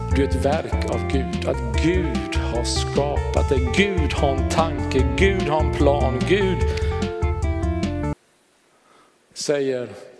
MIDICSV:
0, 0, Header, 1, 5, 480
1, 0, Start_track
1, 0, Key_signature, -1, "major"
1, 0, Tempo, 405954
1, 134, Time_signature, 4, 2, 24, 8
1, 9613, End_track
2, 0, Start_track
2, 0, Title_t, "Clean electric guitar"
2, 0, Program_c, 0, 27
2, 0, Note_on_c, 0, 69, 70
2, 121, Note_off_c, 0, 69, 0
2, 136, Note_on_c, 0, 69, 82
2, 497, Note_off_c, 0, 69, 0
2, 497, Note_on_c, 0, 67, 64
2, 617, Note_off_c, 0, 67, 0
2, 617, Note_on_c, 0, 65, 73
2, 850, Note_off_c, 0, 65, 0
2, 854, Note_on_c, 0, 69, 77
2, 1091, Note_off_c, 0, 69, 0
2, 1096, Note_on_c, 0, 67, 70
2, 1336, Note_off_c, 0, 67, 0
2, 1338, Note_on_c, 0, 65, 65
2, 1789, Note_off_c, 0, 65, 0
2, 1819, Note_on_c, 0, 70, 67
2, 2043, Note_off_c, 0, 70, 0
2, 2057, Note_on_c, 0, 70, 83
2, 2395, Note_off_c, 0, 70, 0
2, 2415, Note_on_c, 0, 69, 65
2, 2536, Note_off_c, 0, 69, 0
2, 2542, Note_on_c, 0, 67, 72
2, 2775, Note_off_c, 0, 67, 0
2, 2780, Note_on_c, 0, 70, 67
2, 3016, Note_off_c, 0, 70, 0
2, 3020, Note_on_c, 0, 69, 70
2, 3259, Note_off_c, 0, 69, 0
2, 3265, Note_on_c, 0, 67, 68
2, 3713, Note_off_c, 0, 67, 0
2, 3738, Note_on_c, 0, 70, 69
2, 3976, Note_off_c, 0, 70, 0
2, 3981, Note_on_c, 0, 69, 89
2, 4318, Note_off_c, 0, 69, 0
2, 4338, Note_on_c, 0, 67, 74
2, 4458, Note_off_c, 0, 67, 0
2, 4461, Note_on_c, 0, 65, 76
2, 4696, Note_on_c, 0, 69, 76
2, 4699, Note_off_c, 0, 65, 0
2, 4934, Note_off_c, 0, 69, 0
2, 4939, Note_on_c, 0, 67, 78
2, 5175, Note_on_c, 0, 65, 70
2, 5178, Note_off_c, 0, 67, 0
2, 5627, Note_off_c, 0, 65, 0
2, 5656, Note_on_c, 0, 69, 65
2, 5882, Note_off_c, 0, 69, 0
2, 5897, Note_on_c, 0, 69, 87
2, 6254, Note_off_c, 0, 69, 0
2, 6254, Note_on_c, 0, 67, 67
2, 6374, Note_on_c, 0, 65, 76
2, 6376, Note_off_c, 0, 67, 0
2, 6615, Note_off_c, 0, 65, 0
2, 6616, Note_on_c, 0, 69, 82
2, 6852, Note_off_c, 0, 69, 0
2, 6857, Note_on_c, 0, 67, 73
2, 7101, Note_off_c, 0, 67, 0
2, 7101, Note_on_c, 0, 65, 76
2, 7550, Note_off_c, 0, 65, 0
2, 7577, Note_on_c, 0, 69, 71
2, 7803, Note_off_c, 0, 69, 0
2, 7817, Note_on_c, 0, 69, 93
2, 8155, Note_off_c, 0, 69, 0
2, 8177, Note_on_c, 0, 67, 73
2, 8293, Note_on_c, 0, 65, 84
2, 8296, Note_off_c, 0, 67, 0
2, 8535, Note_off_c, 0, 65, 0
2, 8536, Note_on_c, 0, 69, 84
2, 8777, Note_off_c, 0, 69, 0
2, 8777, Note_on_c, 0, 67, 75
2, 9016, Note_off_c, 0, 67, 0
2, 9016, Note_on_c, 0, 65, 74
2, 9466, Note_off_c, 0, 65, 0
2, 9498, Note_on_c, 0, 69, 74
2, 9613, Note_off_c, 0, 69, 0
2, 9613, End_track
3, 0, Start_track
3, 0, Title_t, "Clean electric guitar"
3, 0, Program_c, 1, 27
3, 155, Note_on_c, 1, 60, 84
3, 593, Note_off_c, 1, 60, 0
3, 871, Note_on_c, 1, 64, 79
3, 1087, Note_off_c, 1, 64, 0
3, 1110, Note_on_c, 1, 65, 85
3, 1776, Note_off_c, 1, 65, 0
3, 2071, Note_on_c, 1, 64, 85
3, 2288, Note_off_c, 1, 64, 0
3, 2325, Note_on_c, 1, 64, 67
3, 3268, Note_on_c, 1, 67, 75
3, 3705, Note_off_c, 1, 64, 0
3, 3743, Note_off_c, 1, 67, 0
3, 3747, Note_on_c, 1, 69, 87
3, 4212, Note_off_c, 1, 69, 0
3, 4226, Note_on_c, 1, 69, 85
3, 4713, Note_off_c, 1, 69, 0
3, 4718, Note_on_c, 1, 65, 74
3, 4780, Note_off_c, 1, 65, 0
3, 4943, Note_on_c, 1, 64, 89
3, 5425, Note_on_c, 1, 62, 82
3, 5434, Note_off_c, 1, 64, 0
3, 5901, Note_off_c, 1, 62, 0
3, 5906, Note_on_c, 1, 61, 81
3, 6148, Note_off_c, 1, 61, 0
3, 6167, Note_on_c, 1, 65, 84
3, 7102, Note_off_c, 1, 65, 0
3, 7106, Note_on_c, 1, 67, 91
3, 7548, Note_off_c, 1, 67, 0
3, 7589, Note_on_c, 1, 69, 104
3, 8053, Note_off_c, 1, 69, 0
3, 8067, Note_on_c, 1, 69, 88
3, 8551, Note_off_c, 1, 69, 0
3, 8556, Note_on_c, 1, 65, 84
3, 8618, Note_off_c, 1, 65, 0
3, 8797, Note_on_c, 1, 64, 90
3, 9280, Note_off_c, 1, 64, 0
3, 9284, Note_on_c, 1, 62, 81
3, 9613, Note_off_c, 1, 62, 0
3, 9613, End_track
4, 0, Start_track
4, 0, Title_t, "Fingered electric bass"
4, 0, Program_c, 2, 33
4, 132, Note_on_c, 2, 41, 100
4, 330, Note_off_c, 2, 41, 0
4, 373, Note_on_c, 2, 41, 83
4, 669, Note_off_c, 2, 41, 0
4, 857, Note_on_c, 2, 41, 86
4, 1053, Note_off_c, 2, 41, 0
4, 1090, Note_on_c, 2, 41, 85
4, 1289, Note_off_c, 2, 41, 0
4, 1336, Note_on_c, 2, 53, 87
4, 1572, Note_on_c, 2, 41, 89
4, 1590, Note_off_c, 2, 53, 0
4, 1770, Note_off_c, 2, 41, 0
4, 1813, Note_on_c, 2, 36, 91
4, 2208, Note_off_c, 2, 36, 0
4, 2296, Note_on_c, 2, 36, 85
4, 2592, Note_off_c, 2, 36, 0
4, 2779, Note_on_c, 2, 36, 76
4, 2975, Note_off_c, 2, 36, 0
4, 3013, Note_on_c, 2, 36, 90
4, 3211, Note_off_c, 2, 36, 0
4, 3257, Note_on_c, 2, 48, 78
4, 3496, Note_on_c, 2, 36, 85
4, 3514, Note_off_c, 2, 48, 0
4, 3694, Note_off_c, 2, 36, 0
4, 3733, Note_on_c, 2, 36, 88
4, 3932, Note_off_c, 2, 36, 0
4, 3976, Note_on_c, 2, 29, 96
4, 4173, Note_off_c, 2, 29, 0
4, 4215, Note_on_c, 2, 29, 91
4, 4511, Note_off_c, 2, 29, 0
4, 4700, Note_on_c, 2, 29, 93
4, 4896, Note_off_c, 2, 29, 0
4, 4936, Note_on_c, 2, 29, 88
4, 5133, Note_off_c, 2, 29, 0
4, 5175, Note_on_c, 2, 41, 86
4, 5373, Note_off_c, 2, 41, 0
4, 5420, Note_on_c, 2, 29, 92
4, 5616, Note_off_c, 2, 29, 0
4, 5655, Note_on_c, 2, 29, 92
4, 5853, Note_off_c, 2, 29, 0
4, 5894, Note_on_c, 2, 34, 91
4, 6092, Note_off_c, 2, 34, 0
4, 6136, Note_on_c, 2, 34, 90
4, 6431, Note_off_c, 2, 34, 0
4, 6617, Note_on_c, 2, 34, 93
4, 6814, Note_off_c, 2, 34, 0
4, 6856, Note_on_c, 2, 34, 101
4, 7053, Note_off_c, 2, 34, 0
4, 7096, Note_on_c, 2, 46, 87
4, 7327, Note_on_c, 2, 34, 86
4, 7345, Note_off_c, 2, 46, 0
4, 7528, Note_off_c, 2, 34, 0
4, 7569, Note_on_c, 2, 34, 99
4, 7768, Note_off_c, 2, 34, 0
4, 7816, Note_on_c, 2, 29, 100
4, 8013, Note_off_c, 2, 29, 0
4, 8056, Note_on_c, 2, 29, 92
4, 8351, Note_off_c, 2, 29, 0
4, 8542, Note_on_c, 2, 29, 93
4, 8736, Note_off_c, 2, 29, 0
4, 8776, Note_on_c, 2, 29, 97
4, 8973, Note_off_c, 2, 29, 0
4, 9016, Note_on_c, 2, 41, 87
4, 9213, Note_off_c, 2, 41, 0
4, 9254, Note_on_c, 2, 29, 103
4, 9451, Note_off_c, 2, 29, 0
4, 9488, Note_on_c, 2, 38, 87
4, 9613, Note_off_c, 2, 38, 0
4, 9613, End_track
5, 0, Start_track
5, 0, Title_t, "Drums"
5, 128, Note_on_c, 9, 42, 84
5, 131, Note_on_c, 9, 36, 100
5, 246, Note_off_c, 9, 42, 0
5, 250, Note_off_c, 9, 36, 0
5, 368, Note_on_c, 9, 42, 54
5, 372, Note_on_c, 9, 36, 79
5, 486, Note_off_c, 9, 42, 0
5, 491, Note_off_c, 9, 36, 0
5, 618, Note_on_c, 9, 42, 79
5, 619, Note_on_c, 9, 38, 100
5, 736, Note_off_c, 9, 42, 0
5, 737, Note_off_c, 9, 38, 0
5, 858, Note_on_c, 9, 36, 90
5, 858, Note_on_c, 9, 42, 54
5, 976, Note_off_c, 9, 36, 0
5, 976, Note_off_c, 9, 42, 0
5, 1092, Note_on_c, 9, 42, 92
5, 1211, Note_off_c, 9, 42, 0
5, 1336, Note_on_c, 9, 36, 80
5, 1338, Note_on_c, 9, 42, 58
5, 1454, Note_off_c, 9, 36, 0
5, 1456, Note_off_c, 9, 42, 0
5, 1574, Note_on_c, 9, 38, 89
5, 1576, Note_on_c, 9, 42, 76
5, 1692, Note_off_c, 9, 38, 0
5, 1694, Note_off_c, 9, 42, 0
5, 1820, Note_on_c, 9, 46, 51
5, 1938, Note_off_c, 9, 46, 0
5, 2055, Note_on_c, 9, 42, 86
5, 2057, Note_on_c, 9, 36, 97
5, 2173, Note_off_c, 9, 42, 0
5, 2175, Note_off_c, 9, 36, 0
5, 2292, Note_on_c, 9, 42, 56
5, 2298, Note_on_c, 9, 36, 78
5, 2410, Note_off_c, 9, 42, 0
5, 2416, Note_off_c, 9, 36, 0
5, 2539, Note_on_c, 9, 42, 74
5, 2541, Note_on_c, 9, 38, 100
5, 2658, Note_off_c, 9, 42, 0
5, 2659, Note_off_c, 9, 38, 0
5, 2778, Note_on_c, 9, 42, 59
5, 2781, Note_on_c, 9, 36, 85
5, 2896, Note_off_c, 9, 42, 0
5, 2899, Note_off_c, 9, 36, 0
5, 3015, Note_on_c, 9, 42, 93
5, 3133, Note_off_c, 9, 42, 0
5, 3260, Note_on_c, 9, 36, 69
5, 3263, Note_on_c, 9, 42, 57
5, 3378, Note_off_c, 9, 36, 0
5, 3381, Note_off_c, 9, 42, 0
5, 3495, Note_on_c, 9, 38, 99
5, 3497, Note_on_c, 9, 42, 78
5, 3613, Note_off_c, 9, 38, 0
5, 3615, Note_off_c, 9, 42, 0
5, 3736, Note_on_c, 9, 36, 81
5, 3745, Note_on_c, 9, 46, 52
5, 3854, Note_off_c, 9, 36, 0
5, 3863, Note_off_c, 9, 46, 0
5, 3978, Note_on_c, 9, 36, 115
5, 3980, Note_on_c, 9, 42, 93
5, 3980, Note_on_c, 9, 49, 84
5, 4096, Note_off_c, 9, 36, 0
5, 4098, Note_off_c, 9, 42, 0
5, 4098, Note_off_c, 9, 49, 0
5, 4215, Note_on_c, 9, 42, 55
5, 4217, Note_on_c, 9, 36, 92
5, 4333, Note_off_c, 9, 42, 0
5, 4335, Note_off_c, 9, 36, 0
5, 4460, Note_on_c, 9, 42, 77
5, 4461, Note_on_c, 9, 38, 96
5, 4578, Note_off_c, 9, 42, 0
5, 4580, Note_off_c, 9, 38, 0
5, 4700, Note_on_c, 9, 36, 92
5, 4700, Note_on_c, 9, 42, 63
5, 4818, Note_off_c, 9, 36, 0
5, 4818, Note_off_c, 9, 42, 0
5, 4937, Note_on_c, 9, 36, 78
5, 4938, Note_on_c, 9, 42, 102
5, 5056, Note_off_c, 9, 36, 0
5, 5057, Note_off_c, 9, 42, 0
5, 5177, Note_on_c, 9, 36, 84
5, 5179, Note_on_c, 9, 42, 62
5, 5295, Note_off_c, 9, 36, 0
5, 5297, Note_off_c, 9, 42, 0
5, 5418, Note_on_c, 9, 38, 100
5, 5420, Note_on_c, 9, 42, 84
5, 5536, Note_off_c, 9, 38, 0
5, 5538, Note_off_c, 9, 42, 0
5, 5663, Note_on_c, 9, 46, 55
5, 5781, Note_off_c, 9, 46, 0
5, 5896, Note_on_c, 9, 36, 112
5, 5899, Note_on_c, 9, 42, 89
5, 6014, Note_off_c, 9, 36, 0
5, 6018, Note_off_c, 9, 42, 0
5, 6137, Note_on_c, 9, 36, 95
5, 6138, Note_on_c, 9, 42, 60
5, 6255, Note_off_c, 9, 36, 0
5, 6256, Note_off_c, 9, 42, 0
5, 6381, Note_on_c, 9, 42, 77
5, 6382, Note_on_c, 9, 38, 101
5, 6499, Note_off_c, 9, 42, 0
5, 6501, Note_off_c, 9, 38, 0
5, 6618, Note_on_c, 9, 42, 58
5, 6619, Note_on_c, 9, 36, 90
5, 6737, Note_off_c, 9, 36, 0
5, 6737, Note_off_c, 9, 42, 0
5, 6857, Note_on_c, 9, 36, 89
5, 6857, Note_on_c, 9, 42, 101
5, 6975, Note_off_c, 9, 36, 0
5, 6975, Note_off_c, 9, 42, 0
5, 7098, Note_on_c, 9, 36, 82
5, 7100, Note_on_c, 9, 42, 62
5, 7216, Note_off_c, 9, 36, 0
5, 7218, Note_off_c, 9, 42, 0
5, 7339, Note_on_c, 9, 38, 99
5, 7342, Note_on_c, 9, 42, 78
5, 7458, Note_off_c, 9, 38, 0
5, 7460, Note_off_c, 9, 42, 0
5, 7584, Note_on_c, 9, 46, 59
5, 7703, Note_off_c, 9, 46, 0
5, 7817, Note_on_c, 9, 36, 102
5, 7819, Note_on_c, 9, 42, 89
5, 7936, Note_off_c, 9, 36, 0
5, 7937, Note_off_c, 9, 42, 0
5, 8058, Note_on_c, 9, 36, 81
5, 8059, Note_on_c, 9, 42, 61
5, 8176, Note_off_c, 9, 36, 0
5, 8177, Note_off_c, 9, 42, 0
5, 8301, Note_on_c, 9, 42, 84
5, 8302, Note_on_c, 9, 38, 99
5, 8419, Note_off_c, 9, 42, 0
5, 8420, Note_off_c, 9, 38, 0
5, 8543, Note_on_c, 9, 36, 92
5, 8543, Note_on_c, 9, 42, 60
5, 8661, Note_off_c, 9, 36, 0
5, 8661, Note_off_c, 9, 42, 0
5, 8778, Note_on_c, 9, 42, 103
5, 8779, Note_on_c, 9, 36, 90
5, 8897, Note_off_c, 9, 36, 0
5, 8897, Note_off_c, 9, 42, 0
5, 9019, Note_on_c, 9, 36, 83
5, 9024, Note_on_c, 9, 42, 63
5, 9137, Note_off_c, 9, 36, 0
5, 9142, Note_off_c, 9, 42, 0
5, 9258, Note_on_c, 9, 38, 105
5, 9260, Note_on_c, 9, 42, 81
5, 9376, Note_off_c, 9, 38, 0
5, 9379, Note_off_c, 9, 42, 0
5, 9509, Note_on_c, 9, 46, 56
5, 9613, Note_off_c, 9, 46, 0
5, 9613, End_track
0, 0, End_of_file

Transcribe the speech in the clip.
du är ett verk av Gud, att Gud har skapat dig, Gud har en tanke, Gud har en plan, Gud säger